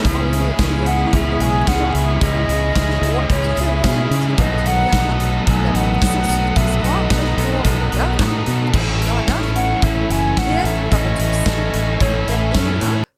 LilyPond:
<<
  \new Staff \with { instrumentName = "String machine" } { \time 4/4 \key cis \minor \tempo 4 = 110 <e' gis' b'' cis'''>1~ | <e' gis' b'' cis'''>1 | <a' fis'' b'' dis'''>1~ | <a' fis'' b'' dis'''>1 |
<a' gis'' cis'''>1~ | <a' gis'' cis'''>1 | }
  \new Staff \with { instrumentName = "Flute" } { \time 4/4 \key cis \minor r4. fis''8 e''8 gis''8 fis''8 e''8 | dis''2 cis''8 e''4 r8 | dis''8 fis''4 r8 gis''8 fis''4. | e''8 dis''2 r4. |
r4. fis''8 e''8 gis''8 fis''8 e''8 | dis''2 cis''8 e''4 r8 | }
  \new Staff \with { instrumentName = "Overdriven electric guitar" } { \time 4/4 \key cis \minor <cis gis cis' e' gis'>4 <gis cis' e' gis'>4 <cis gis cis' e' gis'>4 <gis cis' e' gis'>4 | <cis gis cis' e' gis'>4 <gis cis' e' gis'>4 <cis gis cis' e' gis'>4 <gis cis' e' gis'>4 | <b, dis fis b dis' a'>4 <fis b dis' a'>4 <b, dis fis b dis' a'>4 <fis b dis' a'>4 | <b, dis fis b dis' a'>4 <fis b dis' a'>4 <b, dis fis b dis' a'>4 <fis b dis' a'>4 |
<a, e a cis' e' a'>4 <a cis' e' a'>4 <a, e a cis' e' a'>4 <a cis' e' a'>4 | <a, e a cis' e' a'>4 <a cis' e' a'>4 <a, e a cis' e' a'>4 <a cis' e' a'>4 | }
  \new Staff \with { instrumentName = "Clean electric guitar" } { \time 4/4 \key cis \minor <cis gis b e' gis'>1~ | <cis gis b e' gis'>1 | <b, fis a dis' fis'>1~ | <b, fis a dis' fis'>1 |
<a, e cis' e'>1~ | <a, e cis' e'>1 | }
  \new Staff \with { instrumentName = "Fingered electric bass" } { \clef bass \time 4/4 \key cis \minor cis,4 cis,4 cis,8 b,,8 cis,8 cis,8 | cis,8 cis,8 cis,8 cis,8 cis,8 cis,8 b,8 cis8 | b,,4 b,,4 b,,8 a,,8 b,,8 b,,8 | b,,8 b,,8 b,,8 b,,8 b,,8 b,,8 a,8 b,8 |
a,,4 a,,4 a,,8 fis,,8 a,,8 a,,8 | a,,8 a,,8 a,,8 a,,8 a,,8 a,,8 fis,8 a,8 | }
  \new DrumStaff \with { instrumentName = "Drums" } \drummode { \time 4/4 <hh bd>8 hh8 <hh bd sn>8 hh8 <hh bd>8 hh8 <hh bd sn>8 hh8 | <hh bd>8 hh8 <hh bd sn>16 sn16 hh8 <hh bd>8 hh8 <hh bd sn>8 hh8 | <hh bd>8 hh8 <hh bd sn>8 hh8 <hh bd>8 hh8 <hh bd sn>8 hh8 | <hh bd>8 hh8 <hh bd sn>16 sn16 hh8 <hh bd>8 hh8 <hh bd sn>8 hh8 |
<cymc bd>8 hh8 <hh bd sn>16 sn16 hh8 <hh bd>8 hh8 <hh bd sn>8 hh8 | <hh bd>8 hh8 <hh bd sn>8 hh8 <hh bd>8 hh8 <hh bd sn>8 hh8 | }
>>